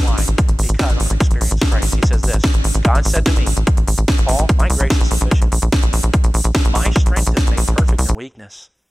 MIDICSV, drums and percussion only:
0, 0, Header, 1, 2, 480
1, 0, Start_track
1, 0, Tempo, 410959
1, 1406, Time_signature, 4, 2, 24, 8
1, 9517, End_track
2, 0, Start_track
2, 0, Title_t, "Drums"
2, 87, Note_on_c, 9, 42, 53
2, 203, Note_off_c, 9, 42, 0
2, 206, Note_on_c, 9, 46, 109
2, 323, Note_off_c, 9, 46, 0
2, 326, Note_on_c, 9, 42, 54
2, 443, Note_off_c, 9, 42, 0
2, 447, Note_on_c, 9, 36, 118
2, 447, Note_on_c, 9, 42, 82
2, 563, Note_off_c, 9, 36, 0
2, 563, Note_off_c, 9, 42, 0
2, 566, Note_on_c, 9, 42, 54
2, 683, Note_off_c, 9, 42, 0
2, 687, Note_on_c, 9, 46, 109
2, 803, Note_off_c, 9, 46, 0
2, 807, Note_on_c, 9, 42, 53
2, 923, Note_off_c, 9, 42, 0
2, 927, Note_on_c, 9, 36, 121
2, 927, Note_on_c, 9, 38, 122
2, 927, Note_on_c, 9, 42, 79
2, 1043, Note_off_c, 9, 36, 0
2, 1043, Note_off_c, 9, 38, 0
2, 1043, Note_off_c, 9, 42, 0
2, 1047, Note_on_c, 9, 42, 51
2, 1163, Note_off_c, 9, 42, 0
2, 1167, Note_on_c, 9, 46, 112
2, 1283, Note_off_c, 9, 46, 0
2, 1287, Note_on_c, 9, 42, 54
2, 1403, Note_off_c, 9, 42, 0
2, 1407, Note_on_c, 9, 36, 121
2, 1407, Note_on_c, 9, 42, 75
2, 1523, Note_off_c, 9, 36, 0
2, 1524, Note_off_c, 9, 42, 0
2, 1527, Note_on_c, 9, 42, 50
2, 1643, Note_off_c, 9, 42, 0
2, 1646, Note_on_c, 9, 46, 117
2, 1763, Note_off_c, 9, 46, 0
2, 1766, Note_on_c, 9, 42, 51
2, 1883, Note_off_c, 9, 42, 0
2, 1886, Note_on_c, 9, 38, 125
2, 1886, Note_on_c, 9, 42, 77
2, 1887, Note_on_c, 9, 36, 126
2, 2003, Note_off_c, 9, 36, 0
2, 2003, Note_off_c, 9, 38, 0
2, 2003, Note_off_c, 9, 42, 0
2, 2007, Note_on_c, 9, 42, 52
2, 2123, Note_off_c, 9, 42, 0
2, 2126, Note_on_c, 9, 46, 109
2, 2243, Note_off_c, 9, 46, 0
2, 2247, Note_on_c, 9, 42, 51
2, 2363, Note_off_c, 9, 42, 0
2, 2366, Note_on_c, 9, 42, 80
2, 2367, Note_on_c, 9, 36, 125
2, 2483, Note_off_c, 9, 36, 0
2, 2483, Note_off_c, 9, 42, 0
2, 2486, Note_on_c, 9, 42, 51
2, 2603, Note_off_c, 9, 42, 0
2, 2606, Note_on_c, 9, 46, 109
2, 2723, Note_off_c, 9, 46, 0
2, 2726, Note_on_c, 9, 42, 52
2, 2843, Note_off_c, 9, 42, 0
2, 2846, Note_on_c, 9, 38, 122
2, 2846, Note_on_c, 9, 42, 78
2, 2847, Note_on_c, 9, 36, 127
2, 2963, Note_off_c, 9, 36, 0
2, 2963, Note_off_c, 9, 38, 0
2, 2963, Note_off_c, 9, 42, 0
2, 2966, Note_on_c, 9, 42, 52
2, 3083, Note_off_c, 9, 42, 0
2, 3086, Note_on_c, 9, 46, 113
2, 3203, Note_off_c, 9, 46, 0
2, 3206, Note_on_c, 9, 42, 52
2, 3323, Note_off_c, 9, 42, 0
2, 3326, Note_on_c, 9, 36, 123
2, 3326, Note_on_c, 9, 42, 75
2, 3443, Note_off_c, 9, 36, 0
2, 3443, Note_off_c, 9, 42, 0
2, 3446, Note_on_c, 9, 42, 49
2, 3563, Note_off_c, 9, 42, 0
2, 3566, Note_on_c, 9, 46, 115
2, 3683, Note_off_c, 9, 46, 0
2, 3686, Note_on_c, 9, 42, 51
2, 3803, Note_off_c, 9, 42, 0
2, 3806, Note_on_c, 9, 36, 123
2, 3806, Note_on_c, 9, 38, 119
2, 3806, Note_on_c, 9, 42, 76
2, 3923, Note_off_c, 9, 36, 0
2, 3923, Note_off_c, 9, 38, 0
2, 3923, Note_off_c, 9, 42, 0
2, 3926, Note_on_c, 9, 42, 52
2, 4043, Note_off_c, 9, 42, 0
2, 4046, Note_on_c, 9, 46, 108
2, 4163, Note_off_c, 9, 46, 0
2, 4166, Note_on_c, 9, 42, 51
2, 4283, Note_off_c, 9, 42, 0
2, 4286, Note_on_c, 9, 36, 120
2, 4286, Note_on_c, 9, 42, 77
2, 4403, Note_off_c, 9, 36, 0
2, 4403, Note_off_c, 9, 42, 0
2, 4406, Note_on_c, 9, 42, 50
2, 4523, Note_off_c, 9, 42, 0
2, 4526, Note_on_c, 9, 46, 107
2, 4643, Note_off_c, 9, 46, 0
2, 4646, Note_on_c, 9, 42, 50
2, 4763, Note_off_c, 9, 42, 0
2, 4766, Note_on_c, 9, 36, 124
2, 4766, Note_on_c, 9, 38, 118
2, 4766, Note_on_c, 9, 42, 73
2, 4883, Note_off_c, 9, 36, 0
2, 4883, Note_off_c, 9, 38, 0
2, 4883, Note_off_c, 9, 42, 0
2, 4886, Note_on_c, 9, 42, 50
2, 5003, Note_off_c, 9, 42, 0
2, 5006, Note_on_c, 9, 46, 112
2, 5123, Note_off_c, 9, 46, 0
2, 5126, Note_on_c, 9, 42, 53
2, 5243, Note_off_c, 9, 42, 0
2, 5246, Note_on_c, 9, 36, 116
2, 5246, Note_on_c, 9, 42, 74
2, 5363, Note_off_c, 9, 36, 0
2, 5363, Note_off_c, 9, 42, 0
2, 5366, Note_on_c, 9, 42, 52
2, 5483, Note_off_c, 9, 42, 0
2, 5486, Note_on_c, 9, 46, 111
2, 5603, Note_off_c, 9, 46, 0
2, 5606, Note_on_c, 9, 42, 49
2, 5723, Note_off_c, 9, 42, 0
2, 5726, Note_on_c, 9, 36, 119
2, 5726, Note_on_c, 9, 38, 113
2, 5726, Note_on_c, 9, 42, 76
2, 5843, Note_off_c, 9, 36, 0
2, 5843, Note_off_c, 9, 38, 0
2, 5843, Note_off_c, 9, 42, 0
2, 5846, Note_on_c, 9, 42, 52
2, 5963, Note_off_c, 9, 42, 0
2, 5966, Note_on_c, 9, 46, 105
2, 6083, Note_off_c, 9, 46, 0
2, 6086, Note_on_c, 9, 42, 52
2, 6203, Note_off_c, 9, 42, 0
2, 6206, Note_on_c, 9, 36, 116
2, 6206, Note_on_c, 9, 42, 74
2, 6323, Note_off_c, 9, 36, 0
2, 6323, Note_off_c, 9, 42, 0
2, 6326, Note_on_c, 9, 42, 52
2, 6443, Note_off_c, 9, 42, 0
2, 6446, Note_on_c, 9, 46, 106
2, 6563, Note_off_c, 9, 46, 0
2, 6566, Note_on_c, 9, 42, 52
2, 6683, Note_off_c, 9, 42, 0
2, 6686, Note_on_c, 9, 36, 116
2, 6686, Note_on_c, 9, 38, 116
2, 6686, Note_on_c, 9, 42, 75
2, 6803, Note_off_c, 9, 36, 0
2, 6803, Note_off_c, 9, 38, 0
2, 6803, Note_off_c, 9, 42, 0
2, 6806, Note_on_c, 9, 42, 52
2, 6923, Note_off_c, 9, 42, 0
2, 6926, Note_on_c, 9, 46, 109
2, 7043, Note_off_c, 9, 46, 0
2, 7046, Note_on_c, 9, 42, 52
2, 7163, Note_off_c, 9, 42, 0
2, 7166, Note_on_c, 9, 36, 109
2, 7166, Note_on_c, 9, 42, 77
2, 7283, Note_off_c, 9, 36, 0
2, 7283, Note_off_c, 9, 42, 0
2, 7286, Note_on_c, 9, 42, 53
2, 7403, Note_off_c, 9, 42, 0
2, 7406, Note_on_c, 9, 46, 104
2, 7523, Note_off_c, 9, 46, 0
2, 7526, Note_on_c, 9, 42, 52
2, 7643, Note_off_c, 9, 42, 0
2, 7646, Note_on_c, 9, 36, 118
2, 7646, Note_on_c, 9, 38, 114
2, 7646, Note_on_c, 9, 42, 77
2, 7763, Note_off_c, 9, 36, 0
2, 7763, Note_off_c, 9, 38, 0
2, 7763, Note_off_c, 9, 42, 0
2, 7766, Note_on_c, 9, 42, 54
2, 7883, Note_off_c, 9, 42, 0
2, 7886, Note_on_c, 9, 46, 102
2, 8003, Note_off_c, 9, 46, 0
2, 8006, Note_on_c, 9, 42, 53
2, 8123, Note_off_c, 9, 42, 0
2, 8126, Note_on_c, 9, 36, 113
2, 8126, Note_on_c, 9, 42, 78
2, 8243, Note_off_c, 9, 36, 0
2, 8243, Note_off_c, 9, 42, 0
2, 8246, Note_on_c, 9, 42, 53
2, 8363, Note_off_c, 9, 42, 0
2, 8366, Note_on_c, 9, 46, 101
2, 8483, Note_off_c, 9, 46, 0
2, 8486, Note_on_c, 9, 42, 54
2, 8603, Note_off_c, 9, 42, 0
2, 8606, Note_on_c, 9, 36, 116
2, 8606, Note_on_c, 9, 38, 110
2, 8606, Note_on_c, 9, 42, 77
2, 8723, Note_off_c, 9, 36, 0
2, 8723, Note_off_c, 9, 38, 0
2, 8723, Note_off_c, 9, 42, 0
2, 8726, Note_on_c, 9, 42, 53
2, 8843, Note_off_c, 9, 42, 0
2, 8846, Note_on_c, 9, 46, 101
2, 8963, Note_off_c, 9, 46, 0
2, 8966, Note_on_c, 9, 42, 53
2, 9083, Note_off_c, 9, 42, 0
2, 9086, Note_on_c, 9, 36, 107
2, 9086, Note_on_c, 9, 42, 81
2, 9203, Note_off_c, 9, 36, 0
2, 9203, Note_off_c, 9, 42, 0
2, 9206, Note_on_c, 9, 42, 53
2, 9323, Note_off_c, 9, 42, 0
2, 9326, Note_on_c, 9, 46, 106
2, 9443, Note_off_c, 9, 46, 0
2, 9446, Note_on_c, 9, 42, 53
2, 9517, Note_off_c, 9, 42, 0
2, 9517, End_track
0, 0, End_of_file